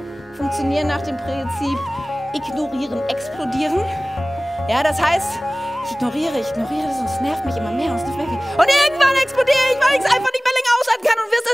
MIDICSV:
0, 0, Header, 1, 5, 480
1, 0, Start_track
1, 0, Tempo, 418118
1, 948, Time_signature, 4, 2, 24, 8
1, 5739, Tempo, 408719
1, 11919, End_track
2, 0, Start_track
2, 0, Title_t, "Bansuri"
2, 0, Program_c, 0, 73
2, 489, Note_on_c, 0, 80, 108
2, 712, Note_on_c, 0, 79, 94
2, 729, Note_off_c, 0, 80, 0
2, 938, Note_off_c, 0, 79, 0
2, 944, Note_on_c, 0, 77, 86
2, 1625, Note_off_c, 0, 77, 0
2, 1660, Note_on_c, 0, 82, 101
2, 1786, Note_on_c, 0, 80, 87
2, 1803, Note_off_c, 0, 82, 0
2, 1906, Note_on_c, 0, 84, 104
2, 1923, Note_off_c, 0, 80, 0
2, 2021, Note_on_c, 0, 85, 89
2, 2038, Note_off_c, 0, 84, 0
2, 2139, Note_on_c, 0, 82, 103
2, 2156, Note_off_c, 0, 85, 0
2, 2247, Note_on_c, 0, 84, 94
2, 2264, Note_off_c, 0, 82, 0
2, 2349, Note_on_c, 0, 82, 69
2, 2366, Note_off_c, 0, 84, 0
2, 2390, Note_on_c, 0, 80, 97
2, 2407, Note_off_c, 0, 82, 0
2, 2513, Note_on_c, 0, 79, 89
2, 2530, Note_off_c, 0, 80, 0
2, 2626, Note_on_c, 0, 80, 87
2, 2643, Note_off_c, 0, 79, 0
2, 2751, Note_off_c, 0, 80, 0
2, 2755, Note_on_c, 0, 82, 87
2, 2871, Note_on_c, 0, 79, 87
2, 2889, Note_off_c, 0, 82, 0
2, 2985, Note_off_c, 0, 79, 0
2, 2992, Note_on_c, 0, 77, 69
2, 3105, Note_off_c, 0, 77, 0
2, 3347, Note_on_c, 0, 75, 74
2, 3385, Note_on_c, 0, 73, 81
2, 3397, Note_off_c, 0, 75, 0
2, 3725, Note_on_c, 0, 75, 79
2, 3742, Note_off_c, 0, 73, 0
2, 3838, Note_on_c, 0, 79, 107
2, 3855, Note_off_c, 0, 75, 0
2, 4802, Note_on_c, 0, 77, 105
2, 4820, Note_off_c, 0, 79, 0
2, 5521, Note_on_c, 0, 80, 102
2, 5538, Note_off_c, 0, 77, 0
2, 5643, Note_on_c, 0, 79, 93
2, 5660, Note_off_c, 0, 80, 0
2, 5755, Note_on_c, 0, 77, 99
2, 5772, Note_off_c, 0, 79, 0
2, 5869, Note_off_c, 0, 77, 0
2, 5874, Note_on_c, 0, 79, 100
2, 6002, Note_on_c, 0, 80, 109
2, 6019, Note_off_c, 0, 79, 0
2, 6112, Note_on_c, 0, 82, 99
2, 6129, Note_off_c, 0, 80, 0
2, 6229, Note_off_c, 0, 82, 0
2, 6245, Note_on_c, 0, 80, 107
2, 6360, Note_on_c, 0, 82, 104
2, 6378, Note_off_c, 0, 80, 0
2, 6601, Note_on_c, 0, 84, 106
2, 6619, Note_off_c, 0, 82, 0
2, 6723, Note_on_c, 0, 82, 104
2, 6741, Note_off_c, 0, 84, 0
2, 6852, Note_on_c, 0, 80, 84
2, 6869, Note_off_c, 0, 82, 0
2, 6962, Note_off_c, 0, 80, 0
2, 7197, Note_on_c, 0, 75, 76
2, 7250, Note_on_c, 0, 73, 83
2, 7262, Note_off_c, 0, 75, 0
2, 7558, Note_on_c, 0, 75, 84
2, 7576, Note_off_c, 0, 73, 0
2, 7665, Note_on_c, 0, 79, 99
2, 7682, Note_off_c, 0, 75, 0
2, 8609, Note_on_c, 0, 77, 104
2, 8627, Note_off_c, 0, 79, 0
2, 9326, Note_on_c, 0, 80, 76
2, 9341, Note_off_c, 0, 77, 0
2, 9446, Note_off_c, 0, 80, 0
2, 9446, Note_on_c, 0, 80, 102
2, 9559, Note_off_c, 0, 80, 0
2, 9566, Note_on_c, 0, 82, 112
2, 9668, Note_on_c, 0, 80, 94
2, 9686, Note_off_c, 0, 82, 0
2, 9807, Note_on_c, 0, 79, 102
2, 9825, Note_off_c, 0, 80, 0
2, 9900, Note_off_c, 0, 79, 0
2, 9907, Note_on_c, 0, 77, 93
2, 10022, Note_on_c, 0, 79, 99
2, 10040, Note_off_c, 0, 77, 0
2, 10155, Note_on_c, 0, 77, 94
2, 10172, Note_off_c, 0, 79, 0
2, 10278, Note_on_c, 0, 75, 87
2, 10296, Note_off_c, 0, 77, 0
2, 10395, Note_on_c, 0, 77, 90
2, 10412, Note_off_c, 0, 75, 0
2, 10522, Note_on_c, 0, 73, 80
2, 10539, Note_off_c, 0, 77, 0
2, 10656, Note_off_c, 0, 73, 0
2, 11047, Note_on_c, 0, 73, 93
2, 11388, Note_on_c, 0, 75, 102
2, 11405, Note_off_c, 0, 73, 0
2, 11515, Note_on_c, 0, 79, 123
2, 11533, Note_off_c, 0, 75, 0
2, 11919, Note_off_c, 0, 79, 0
2, 11919, End_track
3, 0, Start_track
3, 0, Title_t, "Sarangi"
3, 0, Program_c, 1, 110
3, 580, Note_on_c, 1, 68, 66
3, 841, Note_on_c, 1, 67, 64
3, 859, Note_off_c, 1, 68, 0
3, 1076, Note_off_c, 1, 67, 0
3, 8741, Note_on_c, 1, 65, 67
3, 9714, Note_on_c, 1, 70, 74
3, 9732, Note_off_c, 1, 65, 0
3, 9827, Note_on_c, 1, 68, 78
3, 9845, Note_off_c, 1, 70, 0
3, 10079, Note_on_c, 1, 65, 70
3, 10097, Note_off_c, 1, 68, 0
3, 10189, Note_on_c, 1, 67, 64
3, 10207, Note_off_c, 1, 65, 0
3, 10299, Note_on_c, 1, 65, 65
3, 10316, Note_off_c, 1, 67, 0
3, 10544, Note_off_c, 1, 65, 0
3, 10552, Note_on_c, 1, 65, 64
3, 10653, Note_on_c, 1, 61, 49
3, 10671, Note_off_c, 1, 65, 0
3, 10781, Note_off_c, 1, 61, 0
3, 11138, Note_on_c, 1, 61, 64
3, 11501, Note_on_c, 1, 63, 75
3, 11518, Note_off_c, 1, 61, 0
3, 11617, Note_on_c, 1, 67, 88
3, 11634, Note_off_c, 1, 63, 0
3, 11919, Note_off_c, 1, 67, 0
3, 11919, End_track
4, 0, Start_track
4, 0, Title_t, "Tanpura"
4, 0, Program_c, 2, 104
4, 0, Note_on_c, 2, 37, 62
4, 0, Note_on_c, 2, 44, 62
4, 0, Note_on_c, 2, 49, 60
4, 452, Note_off_c, 2, 49, 0
4, 452, Note_on_c, 2, 49, 62
4, 953, Note_off_c, 2, 44, 0
4, 953, Note_on_c, 2, 44, 64
4, 1532, Note_off_c, 2, 49, 0
4, 1532, Note_on_c, 2, 49, 59
4, 2133, Note_off_c, 2, 49, 0
4, 2133, Note_on_c, 2, 49, 63
4, 2723, Note_off_c, 2, 37, 0
4, 2727, Note_on_c, 2, 37, 67
4, 3332, Note_off_c, 2, 44, 0
4, 3332, Note_on_c, 2, 44, 62
4, 3940, Note_off_c, 2, 49, 0
4, 3940, Note_on_c, 2, 49, 66
4, 4532, Note_off_c, 2, 49, 0
4, 4532, Note_on_c, 2, 49, 62
4, 5111, Note_off_c, 2, 37, 0
4, 5116, Note_on_c, 2, 37, 65
4, 5706, Note_off_c, 2, 44, 0
4, 5711, Note_on_c, 2, 44, 70
4, 6308, Note_off_c, 2, 49, 0
4, 6308, Note_on_c, 2, 49, 69
4, 6908, Note_off_c, 2, 49, 0
4, 6908, Note_on_c, 2, 49, 71
4, 7491, Note_off_c, 2, 37, 0
4, 7496, Note_on_c, 2, 37, 69
4, 8098, Note_off_c, 2, 44, 0
4, 8102, Note_on_c, 2, 44, 61
4, 8699, Note_off_c, 2, 49, 0
4, 8699, Note_on_c, 2, 49, 69
4, 9290, Note_off_c, 2, 49, 0
4, 9290, Note_on_c, 2, 49, 65
4, 9878, Note_off_c, 2, 37, 0
4, 9883, Note_on_c, 2, 37, 65
4, 10473, Note_off_c, 2, 44, 0
4, 10477, Note_on_c, 2, 44, 68
4, 11070, Note_off_c, 2, 49, 0
4, 11070, Note_on_c, 2, 49, 61
4, 11673, Note_off_c, 2, 49, 0
4, 11673, Note_on_c, 2, 49, 65
4, 11919, Note_off_c, 2, 37, 0
4, 11919, Note_off_c, 2, 44, 0
4, 11919, Note_off_c, 2, 49, 0
4, 11919, End_track
5, 0, Start_track
5, 0, Title_t, "Tabla"
5, 97, Note_on_c, 9, 62, 64
5, 211, Note_off_c, 9, 62, 0
5, 219, Note_on_c, 9, 37, 60
5, 334, Note_off_c, 9, 37, 0
5, 345, Note_on_c, 9, 62, 62
5, 460, Note_off_c, 9, 62, 0
5, 468, Note_on_c, 9, 60, 71
5, 468, Note_on_c, 9, 64, 69
5, 583, Note_off_c, 9, 60, 0
5, 583, Note_off_c, 9, 64, 0
5, 722, Note_on_c, 9, 64, 53
5, 837, Note_off_c, 9, 64, 0
5, 959, Note_on_c, 9, 60, 108
5, 959, Note_on_c, 9, 64, 92
5, 1074, Note_off_c, 9, 60, 0
5, 1074, Note_off_c, 9, 64, 0
5, 1185, Note_on_c, 9, 62, 94
5, 1300, Note_off_c, 9, 62, 0
5, 1428, Note_on_c, 9, 60, 73
5, 1428, Note_on_c, 9, 64, 72
5, 1543, Note_off_c, 9, 60, 0
5, 1543, Note_off_c, 9, 64, 0
5, 1665, Note_on_c, 9, 64, 57
5, 1780, Note_off_c, 9, 64, 0
5, 1915, Note_on_c, 9, 63, 88
5, 1915, Note_on_c, 9, 64, 76
5, 2030, Note_off_c, 9, 63, 0
5, 2030, Note_off_c, 9, 64, 0
5, 2161, Note_on_c, 9, 60, 66
5, 2276, Note_off_c, 9, 60, 0
5, 2278, Note_on_c, 9, 37, 66
5, 2393, Note_off_c, 9, 37, 0
5, 2399, Note_on_c, 9, 60, 82
5, 2514, Note_off_c, 9, 60, 0
5, 2634, Note_on_c, 9, 60, 59
5, 2749, Note_off_c, 9, 60, 0
5, 2872, Note_on_c, 9, 63, 83
5, 2987, Note_off_c, 9, 63, 0
5, 3119, Note_on_c, 9, 60, 69
5, 3233, Note_off_c, 9, 60, 0
5, 3355, Note_on_c, 9, 60, 80
5, 3469, Note_off_c, 9, 60, 0
5, 3595, Note_on_c, 9, 60, 61
5, 3710, Note_off_c, 9, 60, 0
5, 3834, Note_on_c, 9, 62, 86
5, 3949, Note_off_c, 9, 62, 0
5, 3953, Note_on_c, 9, 62, 63
5, 4068, Note_off_c, 9, 62, 0
5, 4077, Note_on_c, 9, 37, 65
5, 4192, Note_off_c, 9, 37, 0
5, 4200, Note_on_c, 9, 62, 65
5, 4314, Note_off_c, 9, 62, 0
5, 4320, Note_on_c, 9, 60, 80
5, 4320, Note_on_c, 9, 64, 72
5, 4435, Note_off_c, 9, 60, 0
5, 4435, Note_off_c, 9, 64, 0
5, 4553, Note_on_c, 9, 64, 53
5, 4668, Note_off_c, 9, 64, 0
5, 4789, Note_on_c, 9, 60, 106
5, 4789, Note_on_c, 9, 64, 97
5, 4904, Note_off_c, 9, 60, 0
5, 4904, Note_off_c, 9, 64, 0
5, 5028, Note_on_c, 9, 62, 93
5, 5143, Note_off_c, 9, 62, 0
5, 5263, Note_on_c, 9, 60, 80
5, 5263, Note_on_c, 9, 64, 73
5, 5378, Note_off_c, 9, 60, 0
5, 5378, Note_off_c, 9, 64, 0
5, 5505, Note_on_c, 9, 62, 67
5, 5620, Note_off_c, 9, 62, 0
5, 5621, Note_on_c, 9, 64, 56
5, 5736, Note_off_c, 9, 64, 0
5, 5746, Note_on_c, 9, 63, 87
5, 5746, Note_on_c, 9, 64, 78
5, 5863, Note_off_c, 9, 63, 0
5, 5863, Note_off_c, 9, 64, 0
5, 5991, Note_on_c, 9, 60, 63
5, 6109, Note_off_c, 9, 60, 0
5, 6231, Note_on_c, 9, 60, 81
5, 6348, Note_off_c, 9, 60, 0
5, 6477, Note_on_c, 9, 60, 56
5, 6594, Note_off_c, 9, 60, 0
5, 6713, Note_on_c, 9, 63, 77
5, 6831, Note_off_c, 9, 63, 0
5, 6950, Note_on_c, 9, 60, 67
5, 7067, Note_off_c, 9, 60, 0
5, 7187, Note_on_c, 9, 60, 82
5, 7304, Note_off_c, 9, 60, 0
5, 7435, Note_on_c, 9, 60, 65
5, 7552, Note_off_c, 9, 60, 0
5, 7674, Note_on_c, 9, 62, 86
5, 7792, Note_off_c, 9, 62, 0
5, 7802, Note_on_c, 9, 62, 70
5, 7916, Note_on_c, 9, 37, 64
5, 7919, Note_off_c, 9, 62, 0
5, 8033, Note_off_c, 9, 37, 0
5, 8038, Note_on_c, 9, 62, 70
5, 8155, Note_off_c, 9, 62, 0
5, 8155, Note_on_c, 9, 60, 76
5, 8155, Note_on_c, 9, 64, 69
5, 8272, Note_off_c, 9, 60, 0
5, 8272, Note_off_c, 9, 64, 0
5, 8395, Note_on_c, 9, 62, 63
5, 8512, Note_off_c, 9, 62, 0
5, 8633, Note_on_c, 9, 60, 105
5, 8633, Note_on_c, 9, 64, 98
5, 8751, Note_off_c, 9, 60, 0
5, 8751, Note_off_c, 9, 64, 0
5, 8868, Note_on_c, 9, 62, 92
5, 8985, Note_off_c, 9, 62, 0
5, 9107, Note_on_c, 9, 60, 83
5, 9107, Note_on_c, 9, 64, 76
5, 9224, Note_off_c, 9, 60, 0
5, 9224, Note_off_c, 9, 64, 0
5, 9345, Note_on_c, 9, 64, 54
5, 9462, Note_off_c, 9, 64, 0
5, 9587, Note_on_c, 9, 63, 90
5, 9587, Note_on_c, 9, 64, 80
5, 9704, Note_off_c, 9, 63, 0
5, 9704, Note_off_c, 9, 64, 0
5, 9818, Note_on_c, 9, 60, 65
5, 9935, Note_off_c, 9, 60, 0
5, 9940, Note_on_c, 9, 37, 65
5, 10055, Note_on_c, 9, 60, 81
5, 10057, Note_off_c, 9, 37, 0
5, 10172, Note_off_c, 9, 60, 0
5, 10304, Note_on_c, 9, 60, 61
5, 10421, Note_off_c, 9, 60, 0
5, 10536, Note_on_c, 9, 63, 82
5, 10653, Note_off_c, 9, 63, 0
5, 10783, Note_on_c, 9, 60, 68
5, 10900, Note_off_c, 9, 60, 0
5, 11017, Note_on_c, 9, 60, 81
5, 11134, Note_off_c, 9, 60, 0
5, 11257, Note_on_c, 9, 60, 66
5, 11375, Note_off_c, 9, 60, 0
5, 11494, Note_on_c, 9, 62, 90
5, 11612, Note_off_c, 9, 62, 0
5, 11614, Note_on_c, 9, 62, 69
5, 11731, Note_off_c, 9, 62, 0
5, 11738, Note_on_c, 9, 37, 65
5, 11853, Note_on_c, 9, 62, 71
5, 11855, Note_off_c, 9, 37, 0
5, 11919, Note_off_c, 9, 62, 0
5, 11919, End_track
0, 0, End_of_file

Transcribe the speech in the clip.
funktionieren nach dem Prinzip ignorieren, explodieren. Ja, das heißt, ich ignoriere, ich ignoriere das und es nervt mich immer mehr und es nervt mehr. Und irgendwann explodiere ich, weil ich es einfach nicht mehr länger aushalten kann und wirst